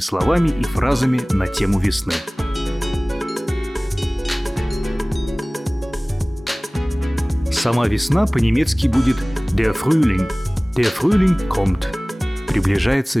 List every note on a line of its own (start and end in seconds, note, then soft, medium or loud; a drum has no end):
0.19 0.99 F#1 loud
0.19 0.45 E3 medium
0.19 0.46 A3 medium
0.19 0.47 C#4 medium
0.19 0.31 C#4 medium
0.19 0.44 E4 loud
0.19 0.47 F#4 medium
0.19 0.31 A4 loud
0.19 kick loud
0.19 shaker medium
0.36 shaker medium
0.47 1.50 E3 medium
0.47 1.51 A3 medium
0.47 1.51 C#4 medium
0.47 0.58 D4 medium
0.47 1.52 F#4 medium
0.47 0.58 B4 medium
0.47 shaker medium
0.63 0.74 F#4 medium
0.63 cross-stick loud
0.63 shaker medium
0.75 kick loud
0.75 shaker medium
0.91 0.99 E4 medium
0.91 1.01 B4 medium
0.91 0.98 C#5 medium
0.91 shaker medium
1.02 1.16 A4 medium
1.02 cross-stick loud
1.02 shaker medium
1.18 1.26 D4 medium
1.18 1.26 B4 medium
1.18 cross-stick medium
1.18 shaker loud
1.29 1.70 A4 loud
1.29 kick loud
1.29 shaker medium
1.46 1.53 E4 medium
1.46 1.53 C#5 medium
1.46 shaker medium
1.57 1.90 E1 loud
1.57 cross-stick medium
1.57 open hi-hat medium
1.57 shaker medium
1.72 1.81 G#4 medium
1.72 1.80 E5 medium
1.72 mid tom medium
1.72 shaker medium
1.84 kick loud
1.84 shaker medium
2.00 shaker soft
2.11 2.22 E4 medium
2.11 2.21 C#5 medium
2.11 clap loud
2.11 shaker medium
2.27 cross-stick medium
2.27 shaker medium
2.38 3.17 F#1 loud
2.38 2.64 E3 medium
2.38 2.64 A3 medium
2.38 2.65 C#4 medium
2.38 2.49 C#4 medium
2.38 2.62 E4 loud
2.38 2.65 G#4 medium
2.38 2.49 A4 medium
2.38 kick loud
2.38 shaker medium
2.54 shaker medium
2.65 3.69 E3 medium
2.65 3.69 A3 medium
2.65 3.70 C#4 medium
2.65 2.76 D4 medium
2.65 3.70 F#4 medium
2.65 2.76 B4 medium
2.65 shaker medium
2.82 2.90 C#4 medium
2.82 2.92 F#4 medium
2.82 2.89 A4 medium
2.82 cross-stick loud
2.82 shaker medium
2.93 kick loud
2.93 shaker medium
3.09 3.17 E4 medium
3.09 3.19 B4 medium
3.09 3.16 C#5 medium
3.09 shaker medium
3.21 3.34 A4 medium
3.21 cross-stick medium
3.21 shaker medium
3.36 3.44 D4 medium
3.36 3.44 B4 medium
3.36 cross-stick medium
3.36 shaker loud
3.48 3.89 F#4 loud
3.48 kick loud
3.48 shaker medium
3.64 shaker medium
3.75 3.96 F#1 medium
3.75 3.86 C#4 medium
3.75 3.85 A4 medium
3.75 cross-stick medium
3.75 open hi-hat medium
3.75 shaker medium
3.91 mid tom medium
3.91 shaker loud
4.02 4.31 E1 loud
4.02 kick medium
4.02 shaker medium
4.18 4.26 D4 medium
4.18 4.26 B4 medium
4.18 shaker soft
4.30 4.50 F#1 medium
4.30 clap loud
4.30 shaker medium
4.46 4.53 E4 medium
4.46 4.53 C#5 medium
4.46 cross-stick medium
4.46 shaker medium
4.56 5.35 D1 loud
4.56 4.82 D3 medium
4.56 4.83 A3 medium
4.56 4.83 C#4 medium
4.56 4.68 C#4 medium
4.56 4.83 F#4 loud
4.56 4.67 A4 loud
4.56 kick loud
4.56 shaker medium
4.72 shaker medium
4.83 5.87 D3 medium
4.83 5.87 A3 medium
4.83 5.87 C#4 medium
4.83 4.95 D4 medium
4.83 5.88 E4 loud
4.83 4.94 B4 medium
4.83 shaker medium
5.00 cross-stick loud
5.00 shaker medium
5.12 kick loud
5.12 shaker medium
5.27 5.35 E4 medium
5.27 5.35 C#5 medium
5.27 shaker medium
5.39 cross-stick medium
5.39 shaker medium
5.55 5.63 D4 medium
5.55 5.62 B4 medium
5.55 cross-stick medium
5.55 shaker loud
5.66 kick loud
5.66 shaker medium
5.82 5.90 E4 medium
5.82 5.89 C#5 medium
5.82 shaker medium
5.93 6.26 D1 loud
5.93 cross-stick medium
5.93 open hi-hat medium
5.93 shaker medium
6.09 6.17 F#4 medium
6.09 6.17 D5 medium
6.09 mid tom medium
6.09 shaker medium
6.20 kick medium
6.20 shaker medium
6.37 shaker soft
6.48 6.58 E4 medium
6.48 6.58 C#5 medium
6.48 clap loud
6.48 shaker medium
6.64 cross-stick medium
6.64 shaker medium
6.74 7.53 C#2 loud
6.74 7.00 E3 medium
6.74 7.01 B3 medium
6.74 6.86 B3 medium
6.74 7.01 C#4 medium
6.74 6.85 G#4 medium
6.74 7.02 G#4 loud
6.74 kick loud
6.74 shaker medium
6.91 shaker medium
7.01 8.05 E3 medium
7.01 8.05 B3 medium
7.01 8.06 C#4 medium
7.01 7.13 D4 medium
7.01 8.06 E4 loud
7.01 7.12 B4 medium
7.01 shaker medium
7.18 7.26 B3 medium
7.18 7.25 G#4 medium
7.18 kick medium
7.18 cross-stick loud
7.18 shaker medium
7.30 kick loud
7.30 shaker medium
7.46 7.53 E4 medium
7.46 7.53 C#5 medium
7.46 shaker medium
7.57 cross-stick loud
7.57 clap loud
7.57 shaker medium
7.73 7.81 D4 medium
7.73 7.80 B4 medium
7.73 cross-stick medium
7.73 shaker loud
7.84 kick loud
7.84 shaker medium
8.00 shaker soft
8.11 8.32 C#2 loud
8.11 8.22 B3 medium
8.11 8.22 G#4 medium
8.11 cross-stick medium
8.11 shaker medium
8.27 shaker loud
8.38 8.59 B1 loud
8.38 kick medium
8.38 high tom medium
8.38 shaker medium
8.54 8.63 D4 medium
8.54 8.62 B4 medium
8.54 mid tom medium
8.54 shaker soft
8.66 8.87 C#2 medium
8.66 mid tom loud
8.66 shaker medium
8.82 8.90 E4 medium
8.82 8.89 C#5 medium
8.82 floor tom medium
8.82 shaker medium
8.92 9.71 F#1 loud
8.92 9.18 E3 medium
8.92 9.19 A3 medium
8.92 9.19 C#4 medium
8.92 9.04 C#4 medium
8.92 9.17 E4 loud
8.92 9.20 F#4 medium
8.92 9.04 A4 loud
8.92 kick loud
8.92 crash medium
9.09 shaker medium
9.19 10.23 E3 medium
9.19 10.23 A3 medium
9.19 10.24 C#4 medium
9.19 9.31 D4 medium
9.19 10.24 F#4 medium
9.19 9.31 B4 medium
9.19 shaker medium
9.36 9.47 F#4 medium
9.36 cross-stick loud
9.36 shaker medium
9.48 kick loud
9.48 shaker medium
9.64 9.72 E4 medium
9.64 9.74 B4 medium
9.64 9.71 C#5 medium
9.64 shaker medium
9.75 9.89 A4 medium
9.75 cross-stick medium
9.75 shaker medium
9.91 9.99 D4 medium
9.91 9.99 B4 medium
9.91 cross-stick medium
9.91 shaker loud
10.02 10.43 A4 loud
10.02 kick loud
10.02 shaker medium
10.18 10.26 E4 medium
10.18 10.26 C#5 medium
10.18 shaker medium
10.30 10.62 E1 medium
10.30 cross-stick medium
10.30 open hi-hat medium
10.30 shaker medium
10.45 10.54 G#4 medium
10.45 10.53 E5 medium
10.45 mid tom loud
10.45 shaker medium
10.57 kick medium
10.57 shaker medium
10.73 shaker soft
10.84 10.95 E4 medium
10.84 10.94 C#5 medium
10.84 clap loud
10.84 shaker medium
11.00 cross-stick medium
11.00 shaker medium
11.10 11.89 F#1 loud
11.10 11.37 E3 medium
11.10 11.37 A3 medium
11.10 11.38 C#4 medium
11.10 11.22 C#4 medium
11.10 11.35 E4 loud
11.10 11.38 F#4 medium
11.10 11.22 A4 medium
11.10 kick loud
11.10 shaker medium
11.27 shaker medium
11.38 12.41 E3 medium
11.38 12.42 A3 medium
11.38 12.42 C#4 medium
11.38 11.49 D4 medium
11.38 12.43 A4 medium
11.38 11.49 B4 medium
11.38 shaker medium
11.54 11.63 C#4 medium
11.54 11.65 F#4 medium
11.54 11.62 A4 medium
11.54 cross-stick loud
11.54 shaker loud
11.66 kick medium
11.66 shaker medium
11.82 11.90 E4 medium
11.82 11.92 B4 medium
11.82 11.89 C#5 medium
11.82 shaker medium
11.93 12.07 A4 medium
11.93 cross-stick loud
11.93 shaker medium
12.09 12.17 D4 medium
12.09 12.17 B4 medium
12.09 cross-stick medium
12.09 shaker loud
12.20 12.62 F#4 loud
12.20 kick loud
12.20 shaker medium
12.36 shaker medium
12.48 12.69 F#1 medium
12.48 12.59 C#4 medium
12.48 12.58 A4 medium
12.48 cross-stick medium
12.48 open hi-hat medium
12.48 shaker medium
12.63 mid tom medium
12.63 shaker loud
12.75 12.95 E1 medium
12.75 kick loud
12.75 shaker medium
12.91 12.95 B4 medium
12.91 shaker soft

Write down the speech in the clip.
словами и фразами на тему весны. Сама весна по-немецки будет «der Frühling». «Der Frühling kommt». Приближается